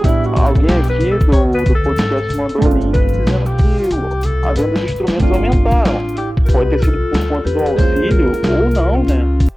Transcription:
0.01 upright bass A1, grand piano G3 B3, alto saxophone E4, kick, closed hi-hat, maracas
0.05 grand piano D4 E4
0.24 alto saxophone F#4, maracas
0.36 kick, closed hi-hat, maracas
0.47 alto saxophone A4
0.56 kick, high conga, maracas
0.68 upright bass B1, alto saxophone G4, snare, closed hi-hat, maracas
0.87 alto saxophone B4, maracas
1.00 closed hi-hat, low conga, maracas
1.11 alto saxophone A4
1.20 muted upright bass stroke, kick, maracas
1.32 upright bass D2, alto saxophone C#5, kick, closed hi-hat, high conga, maracas
1.53 alto saxophone B4, maracas
1.66 kick, closed hi-hat, low conga, maracas
1.75 alto saxophone A4
1.84 high conga, maracas
1.97 upright bass G#1, snare, closed hi-hat, maracas
2.18 maracas
2.29 closed hi-hat, low conga, maracas
2.49 muted upright bass stroke, closed hi-hat, maracas
2.58 upright bass G1, grand piano A3 C4, kick, closed hi-hat, maracas
2.63 grand piano D4 F4
2.81 maracas
2.93 alto saxophone B4, kick, closed hi-hat, maracas
3.13 high conga, maracas
3.26 upright bass B1, snare, closed hi-hat, maracas
3.45 alto saxophone G4, maracas
3.58 kick, open hi-hat, low conga, maracas
3.78 alto saxophone F4, muted upright bass stroke, maracas
3.91 upright bass C2, alto saxophone G4, closed hi-hat, high conga, maracas
4.11 maracas
4.23 alto saxophone A4, closed hi-hat, low conga, maracas
4.43 high conga, maracas
4.55 upright bass G#1, alto saxophone B4, closed hi-hat, maracas
4.76 snare, maracas
4.88 closed hi-hat, low conga, maracas
5.07 muted upright bass stroke, snare, closed hi-hat, maracas
5.17 upright bass G1, grand piano A3 C4, vibraphone D4, kick, closed hi-hat
5.22 grand piano D4 F4, alto saxophone F4
5.52 kick, closed hi-hat
5.72 muted upright bass stroke, kick
5.84 upright bass A1, vibraphone D4, alto saxophone F4, snare, closed hi-hat
6.16 vibraphone E4, alto saxophone G4, closed hi-hat
6.37 kick
6.43 vibraphone F4 G4, alto saxophone A#4
6.48 upright bass C2, alto saxophone B4, kick, closed hi-hat
6.79 vibraphone F4, alto saxophone A4, kick, closed hi-hat
7.01 muted upright bass stroke
7.13 upright bass D2, snare, closed hi-hat
7.45 upright bass E2, vibraphone G4, alto saxophone B4, closed hi-hat
7.66 closed hi-hat
7.75 upright bass D#2, grand piano G#3 A#3, vibraphone G#4, alto saxophone C5, kick
7.79 grand piano C#4 F4, closed hi-hat
8.08 vibraphone F4, alto saxophone A#4, kick, closed hi-hat
8.30 muted upright bass stroke
8.43 upright bass C2, snare, closed hi-hat
8.75 closed hi-hat
8.94 vibraphone C#4, alto saxophone F4
9.07 upright bass C#2, closed hi-hat
9.40 kick, closed hi-hat

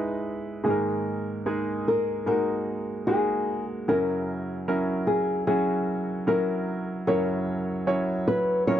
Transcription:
Already playing: grand piano G#2 G#3 B3 D#4 E4 B4, nylon-string guitar B4
0.64 grand piano G#2 D#3 G#3 A#3 D#4 G#4, nylon-string guitar G#4
0.70 grand piano A#4
1.46 grand piano G#3 A#3 D#4 G#4
1.88 nylon-string guitar A#4
2.26 grand piano G#3 A#3 D#4 F#4, nylon-string guitar A#4
3.07 grand piano G#3 A#3 D#4 F#4, nylon-string guitar G#4
3.88 grand piano F#2 C#3 F#3 C#4 E4 A#4, nylon-string guitar A#4
4.68 grand piano F#3 C#4 E4 A#4
5.07 nylon-string guitar G#4
5.47 grand piano F#3 C#4 E4 F#4, nylon-string guitar G#4
6.27 grand piano F#3 C#4 E4 A#4, nylon-string guitar A#4
7.07 grand piano F#2 C#3 F#3 C#4 E4 C#5, nylon-string guitar A#4
7.87 grand piano F#3 C#4 E4 C#5
8.28 nylon-string guitar B4
8.67 grand piano F#3 C#4 E4 A#4, nylon-string guitar C#5

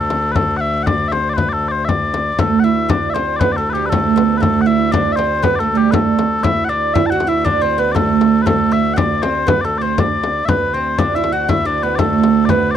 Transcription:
Already playing: viola da gamba D2, bagpipes A4
0.10 frame drum
0.32 bagpipes B4, frame drum
0.36 bagpipes A4
0.57 bagpipes E5 F#5
0.62 frame drum
0.83 bagpipes D5 F#5, frame drum
1.08 bagpipes C5 E5
1.12 frame drum
1.29 bagpipes D5
1.34 bagpipes B4 C5
1.38 frame drum
1.49 bagpipes D5
1.53 bagpipes A4
1.63 frame drum
1.68 bagpipes C5 D5
1.85 bagpipes D5 E5
1.89 frame drum
2.14 frame drum
2.39 viola da gamba D2, oud A3, bagpipes A4, frame drum
2.60 bagpipes F#5
2.64 oud E4, bagpipes E5, frame drum
2.89 oud D4, bagpipes D5, frame drum
3.10 bagpipes E5
3.14 oud C4, bagpipes C5, frame drum
3.36 bagpipes B4 D5
3.41 oud B3, frame drum
3.52 bagpipes D5
3.57 oud A3, bagpipes A4
3.67 bagpipes B4, frame drum
3.73 oud G3, bagpipes G4
3.86 bagpipes A4 B4
3.92 oud A3, frame drum
4.16 oud B3, frame drum
4.37 oud A3, bagpipes B4
4.42 bagpipes A4, frame drum
4.61 bagpipes F#5
4.66 oud E4, bagpipes E5
4.92 oud D4, bagpipes D5, frame drum
5.12 bagpipes C5 E5
5.17 oud C4, frame drum
5.43 oud B3, bagpipes B4, frame drum
5.56 bagpipes A4 D5
5.60 oud A3
5.75 oud G3, bagpipes G4
5.91 oud A3, bagpipes A4 B4, frame drum
6.19 frame drum
6.43 viola da gamba D2, oud E4, bagpipes E5, frame drum
6.65 bagpipes F#5
6.69 oud D4, bagpipes D5, frame drum
6.94 oud E4, bagpipes E5, frame drum
7.06 bagpipes F#5 A5
7.12 oud F#4
7.20 frame drum
7.27 oud E4, bagpipes E5
7.45 oud D4, bagpipes D5, frame drum
7.62 oud C4, bagpipes C5
7.71 frame drum
7.78 oud B3, bagpipes B4
7.92 oud A3, bagpipes A4 D5, frame drum
8.21 frame drum
8.42 oud A3, bagpipes B4
8.46 bagpipes A4, frame drum
8.71 oud E4, bagpipes E5, frame drum
8.94 oud D4, bagpipes D5 F#5, frame drum
9.22 oud C4, bagpipes C5, frame drum
9.47 oud B3, bagpipes B4, frame drum
9.61 oud A3, bagpipes A4 D5
9.78 oud C4, bagpipes D5
9.82 bagpipes C5
9.98 oud D4, bagpipes D5, frame drum
10.23 frame drum
10.45 oud B3, bagpipes B4 E5, frame drum
10.49 viola da gamba D2
10.73 oud C4, bagpipes C5
10.98 oud D4, bagpipes D5, frame drum
11.15 oud E4, bagpipes E5
11.24 frame drum
11.32 oud F#4, bagpipes F#5
11.49 oud E4, bagpipes E5, frame drum
11.65 oud D4, bagpipes D5
11.83 oud B3, bagpipes B4
11.96 oud A3, bagpipes A4 D5, frame drum
12.23 frame drum
12.45 bagpipes D5, frame drum
12.50 oud B3, bagpipes B4
12.71 bagpipes D5

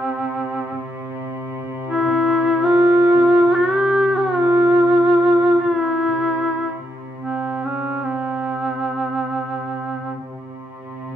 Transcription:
Already playing: cello section C3, duduk C4
1.87 duduk E4
2.64 duduk F4
3.55 duduk F#4
3.74 duduk G4
4.17 duduk F#4
4.36 duduk F4
5.61 duduk F4
5.74 duduk E4
7.18 duduk C4
7.66 duduk C#4
8.04 duduk C4
10.30 cello section C3

